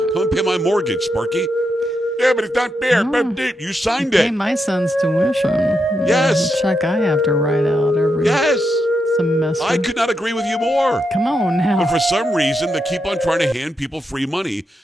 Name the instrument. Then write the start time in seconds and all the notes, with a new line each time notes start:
alto flute
Already playing: A4
0.71 A#4
4.46 C#5
5.48 D#5
5.99 C#5
6.50 C5
6.98 A#4
7.48 G#4
8.44 A#4
10.37 F5
11.31 F#5
11.77 F5
12.22 D#5
12.67 C#5
13.15 C5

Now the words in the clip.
Come and pay my mortgage, Sparky. Yeah, but it's not fair. But You signed Pay it. Pay my son's tuition. Mm, Yes. The check I have to write out every Yes. Semester. I could not agree with you more. Come on now. But for some reason, they keep on trying to hand people free money